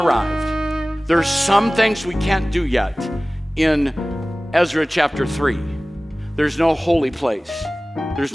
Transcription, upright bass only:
0.00 0.11 D2 medium
0.15 1.10 G#1 medium
1.14 2.09 F#1 medium
2.13 2.93 G#1 medium
2.97 muted upright bass stroke soft
3.12 3.93 F#1 medium
3.96 4.10 B1 medium
4.11 5.07 G#1 medium
5.12 5.75 C#2 medium
5.79 5.94 D#2 medium
5.95 6.10 B1 medium
6.11 6.74 G#1 medium
6.77 6.93 F#2 medium
6.94 7.10 A#2 medium
7.11 7.59 D#2 medium
7.61 8.09 G#2 medium
8.10 8.25 F2 medium

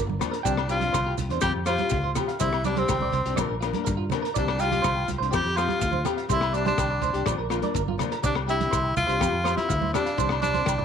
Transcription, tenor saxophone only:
0.44 0.67 D4 medium
0.70 1.15 F4 medium
1.41 1.53 G4 medium
1.66 2.12 F4 medium
2.40 2.63 E4 medium
2.66 2.80 D4 medium
2.78 3.51 C4 medium
4.37 4.62 D4 medium
4.61 5.09 F4 loud
5.34 5.58 G4 medium
5.57 6.05 F4 medium
6.32 6.54 E4 medium
6.55 6.66 D4 medium
6.67 7.35 D4 medium
8.26 8.36 D4 medium
8.50 8.94 E4 medium
8.97 9.53 F4 loud
9.57 9.91 E4 medium
9.94 10.39 D4 medium
10.42 10.84 D4 medium

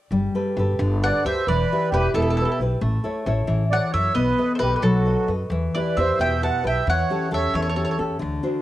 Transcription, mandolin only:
1.04 1.26 F#5 loud
1.26 1.46 E5 medium
1.48 1.90 D5 medium
1.94 2.14 B4 medium
2.15 2.21 A4 medium
2.22 2.29 A4 medium
2.30 2.36 A4 medium
2.37 2.44 A4 medium
2.45 2.51 A4 medium
2.52 2.58 A4 soft
3.73 3.93 F#5 medium
3.94 4.14 E5 medium
4.15 4.52 D#5 loud
4.55 4.75 B4 medium
4.55 4.59 C5 medium
4.76 4.83 B4 medium
4.83 5.31 A4 medium
5.74 5.98 D5 medium
5.97 6.20 E5 medium
6.21 6.43 G5 medium
6.43 6.64 A5 medium
6.67 6.89 G5 medium
6.90 7.31 F#5 loud
7.34 7.54 E5 medium
7.55 7.61 C#5 medium
7.62 7.68 C#5 medium
7.69 7.75 C#5 medium
7.76 7.83 C#5 medium
7.85 7.90 C#5 medium
7.91 7.97 C#5 medium

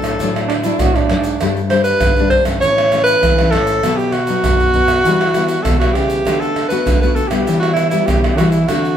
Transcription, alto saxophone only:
0.00 0.50 A4 medium
1.70 1.83 C5 loud
1.84 2.27 B4 loud
2.30 2.44 C5 medium
2.61 3.03 C#5 loud
3.04 3.52 B4 loud
3.51 3.98 A4 loud
3.96 4.14 G4 medium
4.12 5.64 F#4 loud
5.63 5.79 A4 medium
5.79 5.94 F#4 medium
5.93 6.42 G4 medium
6.40 6.68 A4 medium
6.68 6.98 B4 medium
7.01 7.17 B4 medium
7.15 7.29 A4 medium
7.28 7.59 G4 medium
7.60 7.73 F#4 medium
7.73 7.89 E4 medium
7.90 8.07 E4 medium
8.06 8.22 G4 medium
8.36 8.52 F#4 medium
8.51 8.69 E4 medium
8.68 8.96 F#4 loud

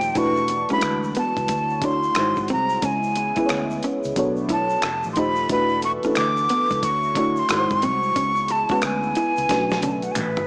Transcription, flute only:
0.00 0.19 G5 medium
0.18 0.71 C#6 loud
0.72 1.14 B5 loud
1.18 1.86 A5 medium
1.85 2.50 C6 loud
2.52 2.87 A#5 medium
2.85 3.84 G#5 medium
4.53 5.08 A5 medium
5.13 5.20 C6 medium
5.19 5.51 B5 medium
5.52 5.82 B5 medium
5.85 5.92 C#6 loud
6.18 6.86 D6 loud
6.84 7.41 C#6 loud
7.39 7.86 C6 loud
7.85 8.53 C#6 loud
8.51 8.84 A5 medium
8.85 9.84 G#5 medium
9.83 9.94 A5 medium
9.92 10.05 G#5 medium
10.03 10.13 F#5 medium
10.12 10.17 G#5 medium
10.19 10.47 B4 medium

